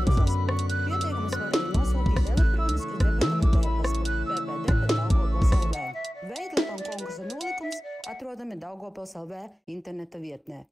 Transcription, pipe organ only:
Already playing: D3 F#3 B3 F#4
2.37 C#3 E3 A3 E4

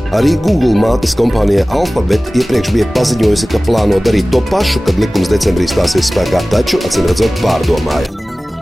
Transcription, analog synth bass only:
Already playing: G1
0.20 G1
0.62 F#1
0.89 G1
1.30 G1
1.72 F#1
1.86 B1
1.99 C#2
2.13 D2
2.54 F#2
2.81 D2
2.95 D3
3.23 E2
3.50 D2
3.78 D2
4.05 B1
4.33 C#2
4.60 C#2
5.02 A1
5.29 C#2
5.71 C#2
6.12 B1
6.25 B1
6.39 A1
6.53 B1
6.94 D2
7.22 B1
7.36 B2
7.63 C#2
7.91 B1

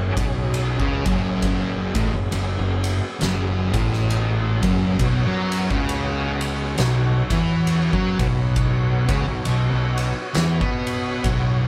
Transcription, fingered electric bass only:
Already playing: F#1
0.17 B1
0.80 C#2
1.06 F#1
1.95 A1
2.13 F#1
2.32 F#1
2.58 F#1
3.22 F#1
3.74 A1
4.63 F#1
5.00 B1
5.26 F#2
5.71 C#2
6.79 B1
7.30 E2
7.93 F#2
8.20 B1
9.08 C#2
9.28 B1
9.46 B1
9.73 B1
10.36 E2
10.61 B2
11.24 B1

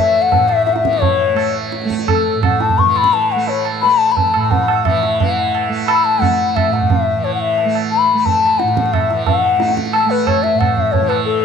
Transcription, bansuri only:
Already playing: E5
0.22 F#5
0.48 E5
0.65 E5
0.73 E5 F#5
1.01 C#5
2.08 A4
2.43 F#5
2.61 A5
2.78 C#6
2.92 C#6
2.97 B5
3.14 A5
3.32 F#5
3.48 C#5
3.82 B5
3.99 A5
4.12 B5
4.16 A5
4.45 A5
4.51 F#5
4.85 E5
5.20 F#5
5.88 B5
6.05 A5
6.21 F#5
6.56 E5
6.73 F#5
6.90 E5
7.24 C#5
7.34 F#5
7.41 E5
7.91 B5
8.20 B5
8.25 A5
8.59 F#5
8.93 E5
9.27 F#5
9.94 A5
10.10 B4
10.27 C#5
10.43 E5
10.59 F#5
10.76 E5
10.92 C#5
11.09 B4
11.25 A4

